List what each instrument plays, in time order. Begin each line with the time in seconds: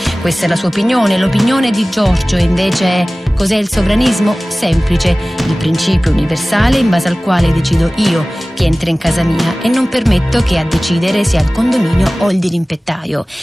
Already playing: string section G3 C4 E4 A#4
0.05 upright bass E2, snare, clap, closed hi-hat
0.38 string section G3 C4 E4 A#4, closed hi-hat
0.72 string section G3 C4 E4 A#4, closed hi-hat
1.07 closed hi-hat
1.27 upright bass C2
1.40 snare, clap, closed hi-hat
1.74 open hi-hat
2.03 upright bass F1, string section F3 C4 E4 A4, kick, closed hi-hat
2.39 string section F3 C4 E4 A4, kick, closed hi-hat
2.72 snare, clap, closed hi-hat
3.08 closed hi-hat
3.27 upright bass F1, kick
3.40 closed hi-hat
3.72 upright bass E1, string section F3 C4 E4 A4, closed hi-hat
4.06 snare, clap, closed hi-hat
4.41 closed hi-hat
4.71 upright bass F1, string section F3 C4 E4 A4, kick, closed hi-hat
5.06 upright bass G1, kick, closed hi-hat
5.38 upright bass A1, snare, clap, closed hi-hat
5.72 string section F3 C4 E4 A4, closed hi-hat
5.93 kick
6.04 string section F3 C4 E4 A4, kick, closed hi-hat
6.40 closed hi-hat
6.60 upright bass F1, kick
6.73 snare, clap, closed hi-hat
7.07 closed hi-hat
7.39 upright bass C2, string section G3 C4 E4 A#4, kick, closed hi-hat
7.72 string section G3 C4 E4 A#4, kick, closed hi-hat
8.05 snare, clap, closed hi-hat
8.41 closed hi-hat
8.60 upright bass C2, kick
8.73 closed hi-hat
9.04 upright bass A#1, string section G3 C4 E4 A#4, closed hi-hat
9.40 snare, clap, closed hi-hat
9.74 closed hi-hat
10.04 upright bass C2, string section G3 C4 E4 A#4, kick, closed hi-hat
10.40 upright bass D2, kick, closed hi-hat
10.71 upright bass E2, snare, clap, closed hi-hat
11.05 string section G3 C4 E4 A#4, closed hi-hat
11.27 kick
11.39 string section G3 C4 E4 A#4, kick, closed hi-hat
11.73 closed hi-hat
11.93 upright bass C2, kick
12.07 snare, clap, closed hi-hat